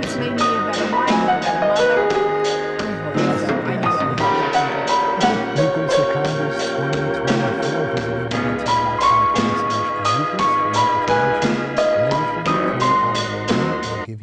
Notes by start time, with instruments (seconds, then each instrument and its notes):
0.03 upright bass G#1, tonewheel organ C#4 E4 G4 B4, kick, closed hi-hat
0.37 tonewheel organ C4 D#4 F#4 A#4, upright piano D#6, closed hi-hat
0.73 snare, closed hi-hat
0.92 upright piano B5
1.07 upright bass D#2, clean electric guitar G#2 F#3 C4 D#4, upright piano G#5, snare, closed hi-hat
1.28 upright piano F#5
1.42 upright piano G#5, closed hi-hat
1.62 upright piano D#5
1.76 upright piano B4, closed hi-hat
1.97 upright piano G#4
2.10 upright bass D#2, upright piano G4, kick, closed hi-hat
2.15 upright piano G#4
2.44 closed hi-hat
2.79 upright bass G#1, kick, closed hi-hat
3.14 upright bass G#2, clean electric guitar G#2 F#3 C4 D#4, snare
3.49 high tom
3.65 mid tom
3.83 upright bass G#1, upright piano D#6, mid tom
4.00 floor tom
4.17 upright bass D#2, clean electric guitar D#3 A#3 C#4 G4, tonewheel organ F3 A#3 C#4 G4, upright piano B5, kick, closed hi-hat, crash
4.53 upright piano F#5, closed hi-hat
4.87 upright piano B5, closed hi-hat
5.20 upright bass A#1, clean electric guitar D#3 A#3 C#4 G4, upright piano F#5, snare, closed hi-hat
5.56 upright piano C#5, closed hi-hat
5.88 upright piano C5, closed hi-hat
5.93 upright piano C#5
6.25 upright bass A#1, kick, closed hi-hat
6.59 closed hi-hat
6.93 upright bass D#2, kick, closed hi-hat
7.27 upright bass D#3, clean electric guitar D#3 A#3 C#4 G4, snare, closed hi-hat
7.62 closed hi-hat
7.97 upright bass D#2, kick, closed hi-hat
8.31 upright bass C#2, clean electric guitar C#3 B3 F4 G#4, tonewheel organ D#4 F4 G#4 B4, kick, closed hi-hat
8.66 upright piano B5, closed hi-hat
8.98 upright piano C6, closed hi-hat
9.03 upright piano C#6
9.34 upright bass G#1, clean electric guitar C#3 B3 F4 G#4, closed hi-hat
9.38 snare
9.70 closed hi-hat
10.05 upright piano D#6, closed hi-hat
10.39 upright bass G#1, upright piano C#6, kick, closed hi-hat
10.73 upright piano B5, closed hi-hat
11.08 upright bass C#2, upright piano B4 G#5, kick, snare, closed hi-hat
11.42 upright bass C#3, clean electric guitar C#3 B3 F4 G#4, snare, closed hi-hat
11.77 upright piano D#5, closed hi-hat
12.11 upright bass A#1, upright piano B5, kick, closed hi-hat
12.45 upright bass G#1, clean electric guitar G#2 F#3 C4 D#4, tonewheel organ E4 G4 B4 C#5, upright piano D#6, kick, closed hi-hat
12.79 tonewheel organ D#4 F#4 A#4 C5, upright piano C6, closed hi-hat
13.15 closed hi-hat
13.48 upright bass D#2, clean electric guitar G#2 F#3 C4 D#4, snare, closed hi-hat
13.83 closed hi-hat